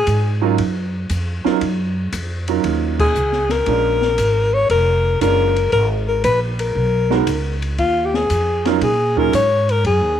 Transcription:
Already playing: alto saxophone G#4
0.07 upright bass G#2, kick, hi-hat pedal, ride
0.42 upright piano F#3 C#4 D#4 F4 A#4
0.58 upright bass F#2, kick, ride
1.10 upright bass F2, kick, hi-hat pedal, ride
1.44 upright piano F#3 C#4 D#4 F4 A#4, muted upright bass stroke, snare
1.61 upright bass F#2, kick, ride
2.12 upright bass F2, kick, hi-hat pedal, ride
2.48 upright piano F#3 C#4 D#4 F4 A#4, ride
2.64 upright bass D#2, kick, ride
2.99 alto saxophone G#4, kick, crash
3.15 upright bass C#2, hi-hat pedal
3.32 snare
3.49 alto saxophone A#4, snare, ride
3.66 upright bass A#1, upright piano G#3 C#4 D4 F4 A#4, kick, ride
4.02 snare
4.18 upright bass G#1, kick, hi-hat pedal, ride
4.54 alto saxophone C#5
4.69 upright bass F1, alto saxophone A#4, kick, ride
5.21 upright bass F#1, upright piano G#3 C#4 D4 F4 A#4, alto saxophone A#4, kick, hi-hat pedal, ride
5.56 ride
5.72 upright bass G#1, alto saxophone A#4, kick, ride
6.08 alto saxophone A#4
6.24 upright bass A#1, alto saxophone B4, kick, hi-hat pedal, ride
6.59 alto saxophone A#4, ride
6.75 upright bass B1, kick
7.10 upright piano G#3 B3 D#4 F#4 A#4, snare
7.27 upright bass C#2, kick, hi-hat pedal, ride
7.62 ride
7.78 upright bass D#2, alto saxophone F4, kick, ride
8.05 alto saxophone G4
8.14 alto saxophone G#4, snare
8.30 upright bass F2, kick, hi-hat pedal, ride
8.65 upright piano F#3 C#4 D#4 F4 A#4, snare, ride
8.81 upright bass A#2, alto saxophone G#4, kick, ride
9.16 upright piano F#3 C#4 D#4 F4 G#4, alto saxophone A#4, kick
9.33 upright bass G#2, alto saxophone C#5, kick, hi-hat pedal, ride
9.69 alto saxophone A#4, ride
9.85 upright bass F#2, alto saxophone G#4, kick, ride
10.01 upright bass D#2

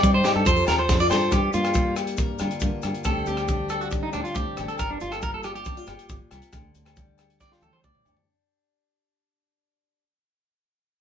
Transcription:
Already playing: steel-string acoustic guitar G2 D#4 G4, clean electric guitar D5
0.03 fingered electric bass G3, steel-string acoustic guitar C4, kick, maracas
0.14 clean electric guitar C5
0.23 steel-string acoustic guitar G3 D#4, clean electric guitar G4, snare, low agogo, maracas
0.36 fingered electric bass G2, clean electric guitar A4
0.45 fingered electric bass F2, steel-string acoustic guitar F3 G4, clean electric guitar C5, kick, maracas
0.56 steel-string acoustic guitar A4
0.67 fingered electric bass D#2, steel-string acoustic guitar A4, clean electric guitar A#4, snare, low agogo, maracas
0.79 clean electric guitar C5
0.89 fingered electric bass F2, steel-string acoustic guitar D4, kick, snare, maracas
1.00 steel-string acoustic guitar F4, clean electric guitar D5
1.10 fingered electric bass G2, steel-string acoustic guitar C4 A4, clean electric guitar C5, snare, low agogo, maracas
1.31 steel-string acoustic guitar G2, fingered electric bass G2, clean electric guitar G4, kick, cross-stick, closed hi-hat, low agogo, maracas
1.53 fingered electric bass G2, steel-string acoustic guitar A#3, clean electric guitar F4, closed hi-hat, maracas
1.64 cross-stick, closed hi-hat, low agogo
1.74 steel-string acoustic guitar G3 A#3, kick, closed hi-hat, maracas
1.96 cross-stick, closed hi-hat, low agogo, maracas
2.07 closed hi-hat
2.17 steel-string acoustic guitar A#4, kick, closed hi-hat, maracas
2.38 fingered electric bass G2, steel-string acoustic guitar D3 F4, cross-stick, closed hi-hat, low agogo, maracas
2.51 closed hi-hat
2.60 fingered electric bass G2, steel-string acoustic guitar A#3, kick, closed hi-hat, maracas
2.82 fingered electric bass G2, steel-string acoustic guitar F4, cross-stick, closed hi-hat, low agogo, maracas
2.94 closed hi-hat
3.04 fingered electric bass D2, steel-string acoustic guitar D3 G3, clean electric guitar A4, kick, cross-stick, closed hi-hat, low agogo, maracas
3.09 steel-string acoustic guitar C4 D4 G4
3.26 fingered electric bass D2, steel-string acoustic guitar C4, clean electric guitar G4, closed hi-hat, maracas
3.37 cross-stick, closed hi-hat, low agogo
3.48 steel-string acoustic guitar G3 D4, kick, closed hi-hat, maracas
3.69 clean electric guitar A4, cross-stick, closed hi-hat, low agogo, maracas
3.81 clean electric guitar F#4, closed hi-hat
3.91 steel-string acoustic guitar D4, muted clean electric guitar stroke, kick, closed hi-hat, maracas
4.03 clean electric guitar D#4
4.13 fingered electric bass D2, steel-string acoustic guitar A2 D4, clean electric guitar D4, cross-stick, closed hi-hat, low agogo, maracas
4.24 clean electric guitar F4, closed hi-hat
4.34 fingered electric bass D2, steel-string acoustic guitar C4, clean electric guitar G4, kick, closed hi-hat, maracas
4.57 fingered electric bass A1, steel-string acoustic guitar D4, cross-stick, closed hi-hat, low agogo, maracas
4.68 clean electric guitar A4, closed hi-hat
4.78 fingered electric bass G1, steel-string acoustic guitar G2, clean electric guitar A#4, kick, cross-stick, closed hi-hat, low agogo, maracas
4.90 clean electric guitar D4
5.00 fingered electric bass G1, steel-string acoustic guitar A#3, clean electric guitar F4, closed hi-hat, maracas
5.11 clean electric guitar A4, cross-stick, closed hi-hat, low agogo
5.21 steel-string acoustic guitar G3 F4, clean electric guitar A#4, kick, closed hi-hat, maracas
5.34 clean electric guitar A4
5.43 clean electric guitar G4, cross-stick, closed hi-hat, low agogo, maracas
5.55 clean electric guitar G4, closed hi-hat
5.65 steel-string acoustic guitar D4, kick, closed hi-hat, maracas
5.77 steel-string acoustic guitar F4
5.87 fingered electric bass G1, steel-string acoustic guitar F4, muted steel-string acoustic guitar stroke, cross-stick, closed hi-hat, low agogo, maracas
5.99 closed hi-hat
6.09 fingered electric bass G1, steel-string acoustic guitar A#2, kick, closed hi-hat, maracas
6.31 fingered electric bass C2, steel-string acoustic guitar C3, cross-stick, closed hi-hat, low agogo, maracas
6.42 closed hi-hat
6.52 fingered electric bass D2, steel-string acoustic guitar D3, kick, cross-stick, closed hi-hat, low agogo, maracas
6.75 fingered electric bass D2, muted steel-string acoustic guitar stroke, closed hi-hat, maracas
6.85 cross-stick, closed hi-hat, low agogo
6.96 steel-string acoustic guitar G3, kick, closed hi-hat, maracas
7.18 cross-stick, closed hi-hat, low agogo, maracas
7.30 closed hi-hat
7.40 steel-string acoustic guitar G4, clean electric guitar D5, kick, snare, maracas
7.52 clean electric guitar F4, snare
7.61 fingered electric bass D2, steel-string acoustic guitar A2 D4, clean electric guitar A4, high tom, low agogo, maracas
7.73 clean electric guitar C5, high tom
7.84 fingered electric bass D2, steel-string acoustic guitar C4, clean electric guitar D5, kick, mid tom, maracas
7.95 mid tom
8.05 fingered electric bass D2, steel-string acoustic guitar D4, floor tom, low agogo, maracas
8.17 floor tom

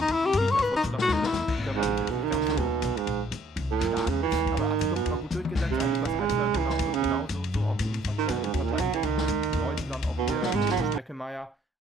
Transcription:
0.01 tenor saxophone D#4
0.08 upright bass D#2, kick, ride
0.12 tenor saxophone E4
0.26 tenor saxophone G4
0.33 upright bass G2, kick, hi-hat pedal, ride
0.38 tenor saxophone A#4
0.48 tenor saxophone C#5, ride
0.58 upright bass G#2, tenor saxophone B4, kick, ride
0.74 tenor saxophone D#4, muted upright bass stroke
0.83 upright bass A#2, hi-hat pedal
0.99 tenor saxophone F#4, snare
1.08 upright bass D#2, snare
1.13 tenor saxophone D#4
1.23 tenor saxophone E4, muted upright bass stroke, snare
1.33 upright bass E2, snare, hi-hat pedal
1.48 muted upright bass stroke, kick, crash
1.58 upright bass G#1
1.76 baritone saxophone G#2
1.83 upright bass A#1, kick, hi-hat pedal, ride
1.97 ride
2.07 upright bass B1, baritone saxophone B2, kick, ride
2.23 baritone saxophone D#3
2.32 upright bass C#2, kick, hi-hat pedal, ride
2.41 snare
2.46 snare, ride
2.57 upright bass D#2, baritone saxophone B2, kick, ride
2.82 upright bass B1, kick, hi-hat pedal, ride
2.97 baritone saxophone G#2, muted upright bass stroke, ride
3.06 upright bass A#1, kick, ride
3.31 upright bass D#2, kick, hi-hat pedal, ride
3.56 upright bass C#2, kick, ride
3.71 baritone saxophone A#2
3.81 upright bass F#2, kick, hi-hat pedal, ride
3.96 muted upright bass stroke, snare, ride
4.06 upright bass E2, baritone saxophone C#3, kick, ride
4.23 baritone saxophone E3
4.31 upright bass D#2, kick, snare, hi-hat pedal, ride
4.46 kick, ride
4.56 upright bass G#2, baritone saxophone D#3, kick, ride
4.81 upright bass F#2, kick, hi-hat pedal, ride
4.95 baritone saxophone B2, ride
5.06 upright bass E2, kick, ride
5.21 muted upright bass stroke
5.31 upright bass D#2, hi-hat pedal, high tom
5.45 high tom
5.55 upright bass C#2, kick, snare, crash
5.70 baritone saxophone C#3, muted upright bass stroke, kick
5.80 upright bass B1, kick, hi-hat pedal, ride
5.95 ride
6.05 upright bass G#1, baritone saxophone E3, kick, ride
6.20 baritone saxophone G#3
6.29 upright bass B1, kick, hi-hat pedal, ride
6.54 upright bass C#2, baritone saxophone E3, kick, ride
6.70 snare
6.79 upright bass D#2, kick, hi-hat pedal, ride
6.94 baritone saxophone C#3, ride
7.04 upright bass E2, kick, ride
7.29 upright bass F#2, kick, hi-hat pedal, ride
7.44 ride
7.54 upright bass G#2, kick, ride
7.79 upright bass A2, kick, hi-hat pedal, ride
7.94 ride
8.04 upright bass G#2, kick, ride
8.18 baritone saxophone D#3
8.29 upright bass F#2, baritone saxophone B2, kick, hi-hat pedal, ride
8.44 baritone saxophone G#2, ride
8.53 upright bass D#2, baritone saxophone F#2, kick, ride
8.62 baritone saxophone A#2
8.72 baritone saxophone D#3
8.78 upright bass B1, baritone saxophone F#3, kick, hi-hat pedal, ride
8.93 baritone saxophone E3, muted upright bass stroke, ride
9.03 upright bass C#2, baritone saxophone D#3, kick, ride
9.18 snare
9.28 upright bass D#2, kick, hi-hat pedal, ride
9.43 ride
9.53 upright bass E2, kick, ride
9.77 upright bass C#2, kick, hi-hat pedal, ride
9.93 ride
10.03 upright bass D#2, kick, ride
10.18 baritone saxophone B2
10.27 upright bass B1, baritone saxophone D#3, kick, hi-hat pedal, ride
10.43 baritone saxophone F#3, muted upright bass stroke, snare
10.52 upright bass G#1, baritone saxophone G#3, kick, ride
10.61 snare
10.67 baritone saxophone F#3, snare, ride
10.77 upright bass A#1, kick, hi-hat pedal
10.81 baritone saxophone D#3
10.92 baritone saxophone D3, ride

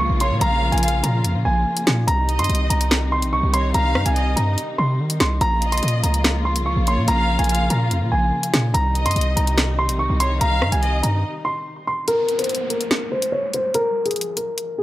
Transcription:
Already playing: string section C#3 F3 A#3 F4, downlifter
0.00 grand piano C#6
0.10 808-style bass A#1
0.20 violin section C#5, grand piano C6, closed hi-hat
0.31 808-style bass A#2
0.41 808-style bass A#1, violin section F5, grand piano A#5, closed hi-hat
0.72 808-style bass A#1, grand piano G#5, closed hi-hat
0.78 closed hi-hat
0.83 violin section F5, closed hi-hat
0.88 closed hi-hat
1.03 808-style bass A#2, grand piano A#5, closed hi-hat
1.24 808-style bass F2, closed hi-hat
1.35 808-style bass A#2
1.45 808-style bass A#1, grand piano G#5
1.77 closed hi-hat
1.87 808-style bass A#2, snare, closed hi-hat
2.07 808-style bass C2, string section C3 D#3 G3 D#4, grand piano A#5, closed hi-hat
2.29 violin section D#5, closed hi-hat
2.39 808-style bass G2, grand piano C6, closed hi-hat
2.44 closed hi-hat
2.49 808-style bass C2, closed hi-hat
2.55 closed hi-hat
2.70 808-style bass C2, grand piano A#5, closed hi-hat
2.81 closed hi-hat
2.91 snare
3.12 grand piano C6
3.22 808-style bass A#1, closed hi-hat
3.33 808-style bass C2, grand piano C#6
3.43 808-style bass C2
3.54 violin section C#5, grand piano C6, closed hi-hat
3.74 808-style bass C2, violin section F5, grand piano A#5, closed hi-hat
3.95 808-style bass G2, cross-stick
4.06 808-style bass C2, grand piano G#5, closed hi-hat
4.16 violin section D#5, closed hi-hat
4.36 808-style bass G2, grand piano A#5, closed hi-hat
4.58 closed hi-hat
4.78 808-style bass C3, grand piano C6
4.99 808-style bass D#3
5.10 closed hi-hat
5.20 808-style bass C2, grand piano C6, snare, closed hi-hat
5.41 808-style bass A#1, string section C#3 F3 A#3 F4, grand piano A#5, closed hi-hat
5.62 violin section D#5, closed hi-hat
5.72 grand piano C6, closed hi-hat
5.78 closed hi-hat
5.83 808-style bass A#2, closed hi-hat
5.88 closed hi-hat
6.03 808-style bass C#2, grand piano A#5, closed hi-hat
6.14 closed hi-hat
6.24 snare
6.45 grand piano C6
6.56 808-style bass C2, closed hi-hat
6.66 808-style bass C#2, grand piano C#6
6.76 808-style bass A#1
6.87 violin section C#5, grand piano C6, closed hi-hat
6.97 808-style bass A#2
7.08 808-style bass A#1, violin section F5, grand piano A#5, closed hi-hat
7.39 808-style bass A#1, grand piano G#5, closed hi-hat
7.44 closed hi-hat
7.49 violin section F5, closed hi-hat
7.55 closed hi-hat
7.70 808-style bass A#2, grand piano A#5, closed hi-hat
7.91 808-style bass F2, closed hi-hat
8.01 808-style bass A#2
8.12 808-style bass A#1, grand piano G#5
8.43 closed hi-hat
8.54 808-style bass A#2, snare, closed hi-hat
8.74 808-style bass C2, string section C3 D#3 G3 D#4, grand piano A#5, closed hi-hat
8.95 violin section D#5, closed hi-hat
9.06 808-style bass G2, grand piano C6, closed hi-hat
9.11 closed hi-hat
9.16 808-style bass C2, closed hi-hat
9.21 closed hi-hat
9.36 808-style bass C2, grand piano A#5, closed hi-hat
9.47 closed hi-hat
9.58 snare
9.79 grand piano C6
9.89 808-style bass A#1, closed hi-hat
9.99 808-style bass C2, grand piano C#6
10.10 808-style bass C2
10.20 violin section C#5, grand piano C6, closed hi-hat
10.41 808-style bass C2, violin section F5, grand piano A#5, closed hi-hat
10.62 808-style bass G2, cross-stick
10.72 808-style bass C2, grand piano G#5, closed hi-hat
10.83 violin section D#5, closed hi-hat
11.03 808-style bass G2, grand piano A#5, closed hi-hat
11.45 grand piano C6
11.87 grand piano C6
12.08 grand piano A#4, closed hi-hat, downlifter
12.29 closed hi-hat
12.39 grand piano C5, closed hi-hat
12.44 closed hi-hat
12.49 closed hi-hat
12.55 closed hi-hat
12.70 grand piano A#4, closed hi-hat
12.81 closed hi-hat
12.91 snare
13.12 grand piano C5
13.22 closed hi-hat
13.32 grand piano C#5
13.54 grand piano C5, closed hi-hat
13.74 grand piano A#4, closed hi-hat
14.05 grand piano G#4, closed hi-hat
14.11 closed hi-hat
14.16 closed hi-hat
14.21 closed hi-hat
14.37 grand piano A#4, closed hi-hat
14.58 closed hi-hat
14.78 grand piano G#4

